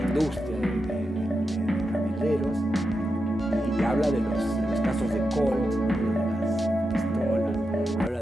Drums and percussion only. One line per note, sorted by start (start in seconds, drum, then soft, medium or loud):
0.11 closed hi-hat medium
0.11 high bongo soft
0.25 closed hi-hat soft
0.37 closed hi-hat medium
0.37 high bongo medium
0.52 closed hi-hat soft
0.63 snare loud
0.63 closed hi-hat medium
0.78 closed hi-hat soft
0.90 closed hi-hat medium
0.90 high bongo medium
1.04 closed hi-hat soft
1.16 closed hi-hat medium
1.31 closed hi-hat soft
1.31 high bongo soft
1.42 closed hi-hat soft
1.57 closed hi-hat soft
1.68 snare loud
1.68 closed hi-hat medium
1.83 closed hi-hat soft
1.95 closed hi-hat medium
1.95 high bongo medium
2.09 closed hi-hat soft
2.21 closed hi-hat medium
2.21 high bongo soft
2.36 closed hi-hat soft
2.47 closed hi-hat medium
2.62 closed hi-hat soft
2.74 snare loud
2.89 closed hi-hat soft
3.00 closed hi-hat medium
3.15 closed hi-hat soft
3.26 closed hi-hat medium
3.41 closed hi-hat soft
3.53 closed hi-hat soft
3.53 high bongo medium
3.67 closed hi-hat soft
3.79 snare loud
3.79 closed hi-hat medium
3.94 closed hi-hat soft
3.94 high bongo medium
4.05 closed hi-hat medium
4.20 closed hi-hat soft
4.32 high bongo soft
4.46 closed hi-hat medium
4.58 closed hi-hat medium
4.73 closed hi-hat soft
4.73 high bongo medium
4.84 snare loud
4.84 closed hi-hat medium
4.99 closed hi-hat soft
5.11 closed hi-hat medium
5.11 high bongo medium
5.25 closed hi-hat soft
5.37 closed hi-hat medium
5.52 closed hi-hat soft
5.52 high bongo soft
5.63 closed hi-hat soft
5.78 closed hi-hat soft
5.90 snare loud
5.90 closed hi-hat medium
6.04 closed hi-hat soft
6.16 closed hi-hat medium
6.16 high bongo medium
6.31 closed hi-hat soft
6.42 closed hi-hat medium
6.42 high bongo soft
6.57 closed hi-hat soft
6.69 closed hi-hat medium
6.83 closed hi-hat soft
6.95 snare loud
6.95 closed hi-hat medium
7.10 closed hi-hat soft
7.21 closed hi-hat medium
7.21 high bongo medium
7.36 closed hi-hat soft
7.47 closed hi-hat medium
7.62 closed hi-hat soft
7.74 closed hi-hat soft
7.74 high bongo medium
7.89 closed hi-hat soft
8.00 snare loud
8.00 closed hi-hat medium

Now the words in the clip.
industria de, cabilderos y, habla de los, casos de Colt, de, las pistolas, habla